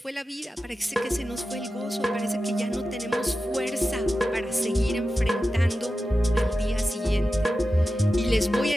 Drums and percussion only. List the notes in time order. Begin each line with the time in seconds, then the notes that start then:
0.42 shaker
0.57 djembe tone, shaker
0.84 shaker
0.96 cross-stick, shaker
1.10 djembe bass, shaker
1.38 djembe slap, shaker
1.50 shaker
1.65 shaker
1.92 shaker
2.04 cross-stick, shaker
2.19 shaker
2.46 shaker
2.59 shaker
2.72 djembe tone, shaker
2.86 djembe tone
3.00 shaker
3.13 cross-stick, shaker
3.27 djembe bass, shaker
3.54 djembe slap, shaker
3.67 shaker
3.82 djembe bass, shaker
3.94 djembe tone
4.06 djembe bass, shaker
4.21 cross-stick, shaker
4.34 djembe tone, shaker
4.62 shaker
4.75 shaker
4.89 djembe tone, shaker
5.17 shaker
5.29 cross-stick, shaker
5.42 djembe bass, shaker
5.69 djembe slap, shaker
5.83 shaker
5.98 shaker
6.24 shaker
6.37 cross-stick, shaker
6.52 shaker
6.79 shaker
6.91 shaker
7.05 djembe tone, shaker
7.18 djembe tone
7.33 shaker
7.45 cross-stick, shaker
7.59 djembe bass, shaker
7.87 djembe slap, shaker
7.99 shaker
8.14 djembe bass, shaker
8.27 djembe tone
8.41 djembe bass, shaker
8.54 cross-stick, shaker
8.68 djembe tone, shaker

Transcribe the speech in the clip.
fue la vida, parece que se nos fue el gozo, parece que ya no tenemos fuerza para seguir enfrentando al día siguiente. Y les voy a